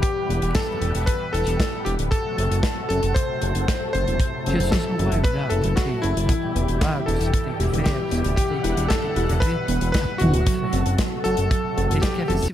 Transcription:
Already playing: analog synth pad E3 G3 B3 G4 B4
0.02 electric grand piano G4, kick, closed hi-hat
0.29 analog synth bass E1, closed hi-hat
0.42 analog synth bass E1, closed hi-hat
0.55 electric grand piano A4, kick, snare, closed hi-hat
0.81 analog synth bass E1, closed hi-hat
0.95 analog synth bass E1, closed hi-hat
1.06 electric grand piano B4, kick, closed hi-hat
1.33 analog synth bass E1, electric grand piano A4, closed hi-hat
1.47 analog synth bass E1, closed hi-hat
1.60 kick, snare, closed hi-hat
1.85 analog synth bass E1, electric grand piano G4, closed hi-hat
1.99 analog synth bass D1, closed hi-hat
2.11 analog synth pad C3 F#3 A3 F#4 A4, electric grand piano A4, kick, closed hi-hat
2.38 analog synth bass F#1, closed hi-hat
2.51 analog synth bass F#1, closed hi-hat
2.63 kick, snare, closed hi-hat
2.89 analog synth bass F#1, electric grand piano A4, closed hi-hat
3.03 analog synth bass F#1, closed hi-hat
3.14 electric grand piano C5, kick, closed hi-hat
3.42 analog synth bass F#1, closed hi-hat
3.55 analog synth bass F#1, closed hi-hat
3.68 kick, snare, closed hi-hat
3.93 analog synth bass F#1, electric grand piano C5, closed hi-hat
4.08 analog synth bass E1, closed hi-hat
4.20 analog synth pad E4, kick, closed hi-hat
4.46 analog synth bass F#1, closed hi-hat
4.60 analog synth bass F#1, closed hi-hat
4.71 electric grand piano A4, kick, snare, closed hi-hat
4.99 analog synth bass F#1, closed hi-hat
5.12 analog synth bass F#1, closed hi-hat
5.24 electric grand piano B4, kick, closed hi-hat
5.50 analog synth bass F#1, electric grand piano A4, closed hi-hat
5.64 analog synth bass F#1, closed hi-hat
5.76 electric grand piano F#4, kick, snare, closed hi-hat
6.02 analog synth bass F#1, electric grand piano E4, closed hi-hat
6.16 analog synth bass F#1, closed hi-hat
6.29 analog synth pad B2 E3 G3 E4 G4, synth arpeggio sound E3, kick, closed hi-hat
6.55 analog synth bass E1, synth arpeggio sound B3, closed hi-hat
6.68 analog synth bass E1, closed hi-hat
6.81 synth arpeggio sound E3, kick, snare, closed hi-hat
7.06 analog synth bass E1, synth arpeggio sound E4, electric grand piano A4, closed hi-hat
7.20 analog synth bass E1, closed hi-hat
7.34 synth arpeggio sound E3, kick, closed hi-hat
7.60 analog synth bass E1, synth arpeggio sound G4, closed hi-hat
7.73 analog synth bass E1, closed hi-hat
7.84 synth arpeggio sound E3, electric grand piano G4, kick, snare, closed hi-hat
8.11 analog synth bass E1, synth arpeggio sound B3, closed hi-hat
8.24 analog synth bass D1, closed hi-hat
8.36 synth arpeggio sound E3, electric grand piano G4, analog synth pad F#5, kick, closed hi-hat
8.64 analog synth bass E1, synth arpeggio sound E4, closed hi-hat
8.77 analog synth bass E1, closed hi-hat
8.88 synth arpeggio sound E3, electric grand piano A4, kick, snare, closed hi-hat
9.16 analog synth bass E1, synth arpeggio sound G4, closed hi-hat
9.29 analog synth bass E1, closed hi-hat
9.40 synth arpeggio sound E3, electric grand piano B4, kick, closed hi-hat
9.68 analog synth bass E1, synth arpeggio sound B3, closed hi-hat
9.81 analog synth bass E1, closed hi-hat
9.92 synth arpeggio sound E3, electric grand piano B4, kick, snare, closed hi-hat
10.18 analog synth bass E1, synth arpeggio sound E4, electric grand piano F#4, closed hi-hat
10.34 analog synth bass D1, closed hi-hat
10.46 analog synth pad C3 F#3 A3 F#4 A4, synth arpeggio sound F#3, kick, closed hi-hat
10.73 analog synth bass F#1, synth arpeggio sound C4, closed hi-hat
10.86 analog synth bass F#1, closed hi-hat
10.98 synth arpeggio sound F#3, kick, snare, closed hi-hat
11.24 analog synth bass F#1, synth arpeggio sound F#4, electric grand piano A4, closed hi-hat
11.37 analog synth bass F#1, closed hi-hat
11.51 synth arpeggio sound F#3, kick, closed hi-hat
11.77 analog synth bass F#1, synth arpeggio sound A4, closed hi-hat
11.90 analog synth bass F#1, closed hi-hat
12.02 synth arpeggio sound F#3, electric grand piano G4, kick, snare, closed hi-hat
12.28 analog synth bass F#1, synth arpeggio sound C4, electric grand piano A4, closed hi-hat
12.42 analog synth bass E1, closed hi-hat

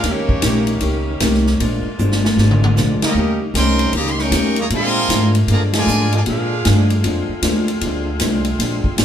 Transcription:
Already playing: saxophone section A#3
0.03 upright bass D#2, hollow-body jazz guitar D#3 A#3 C#4, trombone section G3 A#3 C#4, saxophone section G3 C#4 D#4, snare, ride
0.07 trumpet section A#3 D#4 G4 C#5, hollow-body jazz guitar G4
0.29 kick
0.42 upright bass A#1, hollow-body jazz guitar D#3 A#3 C#4 G4, snare, hi-hat pedal, ride
0.67 ride
0.81 upright bass C#2, hollow-body jazz guitar D#3 A#3 C#4 G4, ride
1.20 upright bass C2, hollow-body jazz guitar D#3 A#3 C#4 G4, snare, hi-hat pedal, ride
1.34 snare
1.46 snare
1.59 upright bass A#1, hollow-body jazz guitar A#2 F3 G#3 D4, saxophone section D3 G#3 F4, ride
1.85 muted upright bass stroke
1.99 upright bass G1, hollow-body jazz guitar A#2 F3 G#3 D4, hi-hat pedal
2.12 snare
2.25 snare
2.37 upright bass G#1, hollow-body jazz guitar A#2 F3, snare
2.41 hollow-body jazz guitar G#3 D4
2.51 mid tom
2.64 mid tom
2.76 upright bass A#1, hollow-body jazz guitar A#2 F3 G#3 D4, snare, hi-hat pedal
3.00 trombone section G3 A#3, muted upright bass stroke, snare, ride
3.05 trumpet section C#4 G4 A#4 D#5, trombone section D#4
3.13 upright bass D#2, saxophone section D#3 G3 D#4, hollow-body jazz guitar D#3 A#3
3.18 hollow-body jazz guitar C#4 G4
3.54 upright bass C2, hollow-body jazz guitar D#3 A#3 C#4 G4, trombone section G3 C4 C#4, trumpet section A#4 D#5 G5 C6, snare, hi-hat pedal, ride
3.79 ride
3.92 upright bass C#2, trombone section C#3 G3, hollow-body jazz guitar D#3 A#3 C#4, trumpet section G4 C#5 D#5 A#5, ride
3.96 trombone section A#3, hollow-body jazz guitar G4
4.06 trumpet section C6, snare
4.19 trombone section G3 A#3 C#4, trumpet section A#4 D#5 G5 C#6, snare
4.31 upright bass D#2, hollow-body jazz guitar D#3 A#3 C#4 G4, snare, hi-hat pedal, ride
4.56 trombone section C#3 G3 A#3, trumpet section G4 D#5, ride
4.60 trumpet section C#5 A#5
4.70 upright bass A#2, hollow-body jazz guitar A#2 F3, saxophone section D3 A#3 F4 G#4, trombone section F3 G#3 C4, ride
4.74 hollow-body jazz guitar G#3 D4, trumpet section A#4 F5 G#5 C6
5.08 upright bass G#2, hollow-body jazz guitar A#2 F3 G#3 D4, snare, hi-hat pedal, ride
5.35 ride
5.47 upright bass G2, hollow-body jazz guitar A#2 F3 G#3, trombone section D3 F3 A#3, trumpet section G#4 D5 F5 A#5, ride
5.52 hollow-body jazz guitar D4
5.73 trombone section D3 F3 G#3, trumpet section F4 A#4 D5 G#5, snare, ride
5.87 upright bass G#2, hollow-body jazz guitar A#2 F3 G#3 D4, hi-hat pedal
6.12 trombone section D3 F3 G#3, trumpet section F4 A#4 D5 G#5, ride
6.26 hollow-body jazz guitar A#2 F3 G#3 D4, upright bass A#2, trombone section D4 F4 G#4, trumpet section D4 G#4, ride
6.30 trumpet section A#4 F5
6.65 upright bass G2, hollow-body jazz guitar A#2 F3 G#3 D4, snare, hi-hat pedal, ride
6.90 ride
7.04 upright bass F2, hollow-body jazz guitar A#2 F3 G#3 D4, saxophone section C4, ride
7.29 muted upright bass stroke
7.42 upright bass D#2, hollow-body jazz guitar A#2 F3 G#3 D4, snare, hi-hat pedal, ride
7.68 ride
7.81 upright bass D2, hollow-body jazz guitar A#2 F3 G#3, ride
7.85 hollow-body jazz guitar D4
8.20 upright bass C2, hollow-body jazz guitar A#2 F3 G#3 D4, snare, hi-hat pedal, ride
8.45 ride
8.58 upright bass A#1, hollow-body jazz guitar A#2 F3 G#3 D4, snare, ride
8.84 muted upright bass stroke, kick
8.97 upright bass G#1, hollow-body jazz guitar A#2 F3 G#3 D4, snare, hi-hat pedal, ride

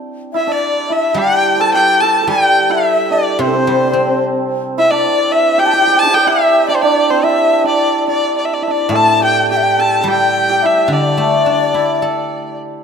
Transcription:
Already playing: hammered dulcimer C4 D4 E4 G4
0.33 hammered dulcimer E4, xiao E5, erhu E5
0.47 hammered dulcimer D4, xiao D5
0.52 erhu D5
0.88 hammered dulcimer E4, xiao E5, erhu E5
1.14 guzheng G3, hammered dulcimer G4, xiao G5
1.19 erhu G5
1.58 hammered dulcimer A4 C5, xiao A5, erhu A5
1.73 hammered dulcimer G4, erhu G5, xiao G5
2.01 hammered dulcimer A4, erhu A5, xiao A5
2.22 hammered dulcimer A4, xiao A5
2.27 guzheng G3, hammered dulcimer G4, erhu G5, xiao G5
2.64 xiao G5
2.70 hammered dulcimer E4, erhu E5, xiao E5
3.10 hammered dulcimer D4, erhu D5, xiao D5
3.39 guzheng C3, hammered dulcimer C4, xiao C5, erhu C5
3.47 hammered dulcimer C4, xiao A4
3.55 hammered dulcimer C4, xiao C5
3.62 hammered dulcimer C4
3.67 guzheng G3, hammered dulcimer C4
3.76 hammered dulcimer C4
3.84 hammered dulcimer C4
3.92 hammered dulcimer C4, guzheng C4
3.99 hammered dulcimer C4
4.07 hammered dulcimer C4
4.78 hammered dulcimer E4, xiao E5, erhu E5
4.90 hammered dulcimer D4, erhu D5, xiao D5
5.32 erhu E5, xiao E5
5.58 hammered dulcimer G4, xiao G5, erhu G5
5.66 hammered dulcimer G4, xiao A5
5.73 hammered dulcimer G4, xiao G5
5.81 hammered dulcimer G4
5.87 hammered dulcimer G4
5.95 hammered dulcimer G4, xiao A5
5.99 hammered dulcimer G4, erhu A5
6.06 xiao D4 E4
6.12 hammered dulcimer G4, xiao G5, erhu G5
6.16 xiao A4 C5
6.24 hammered dulcimer E4, xiao D5 E5
6.28 erhu E5
6.67 hammered dulcimer D4, xiao D5 E5, erhu D5
6.73 erhu C5, xiao D5
6.81 hammered dulcimer D4, xiao D5, erhu D5
7.10 hammered dulcimer C4, xiao C5, erhu C5
7.23 hammered dulcimer E4, xiao E5, erhu E5
7.29 xiao D5
7.39 xiao E5
7.59 xiao E5
7.64 hammered dulcimer D4, erhu D5, xiao D5
8.07 hammered dulcimer D4, xiao D5, erhu D5
8.37 erhu D5
8.45 erhu E5
8.54 erhu D5
8.62 hammered dulcimer E4, erhu E5
8.67 hammered dulcimer D4, xiao D5, erhu D5
8.89 guzheng A2, hammered dulcimer A4
8.94 xiao A5, erhu A5
9.20 hammered dulcimer G4, xiao G5, erhu G5
9.51 hammered dulcimer G4, erhu G5, xiao G5
9.57 xiao E5
9.63 xiao G5
9.79 hammered dulcimer A4, erhu A5
10.01 guzheng G3, hammered dulcimer A4, erhu A5
10.06 hammered dulcimer G4, xiao G5, erhu G5
10.48 hammered dulcimer G4, xiao G5
10.62 hammered dulcimer E4, xiao E5, erhu E5
10.88 guzheng D3, xiao D5
10.92 hammered dulcimer D4, erhu D5
11.17 guzheng A3
11.46 guzheng D4
11.74 guzheng E4
12.02 guzheng A4

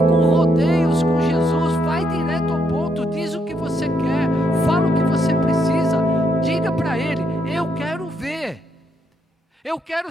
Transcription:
Already playing: tuba E2, trombone E3, euphonium A3, cornet E4, french horn section C5
0.69 euphonium B3, cornet D4, french horn section G#4
1.32 cornet E4
2.00 euphonium G#3, cornet G#4
3.48 tuba A1, trombone C3, euphonium A3, french horn section C4, cornet E4

